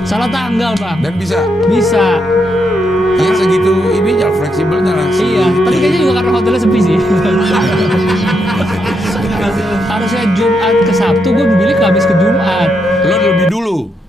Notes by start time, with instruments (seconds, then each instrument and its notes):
Already playing: tanpura F#2 C#3 F#3
0.50 tanpura F#3
1.15 tanpura F#2
1.30 native american-style wooden flute A#4
1.47 native american-style wooden flute G#4
1.60 native american-style wooden flute A#4
1.72 tanpura C#3, native american-style wooden flute G#4
1.85 native american-style wooden flute A#4
2.36 tanpura F#3
2.63 native american-style wooden flute F#4
2.98 tanpura F#3
3.59 tanpura F#2
3.84 native american-style wooden flute A#4
3.91 native american-style wooden flute G#4
4.20 tanpura C#3
4.54 native american-style wooden flute F#4
4.82 tanpura F#3
5.45 tanpura F#3
6.08 tanpura F#2
6.65 singing bowl G#3
6.71 tanpura C#3
7.34 tanpura F#3
7.95 tanpura F#3
8.58 tanpura F#2
9.19 tanpura C#3
9.80 tanpura F#3
10.40 tanpura F#3, native american-style wooden flute A#4
10.81 singing bowl F#3
11.05 tanpura F#2
11.34 native american-style wooden flute C#5
11.68 tanpura C#3
12.28 tanpura F#3
12.82 native american-style wooden flute C#5
12.90 tanpura F#3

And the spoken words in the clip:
Salah tanggal, Bang. Dan bisa. Bisa. Ya segitu ininya fleksibelnya lah si iya, tapi kayaknya juga karena hotelnya sepi sih. Harusnya Jumat ke Sabtu, gue memilih Kamis ke Jumat. Lo lebih dulu.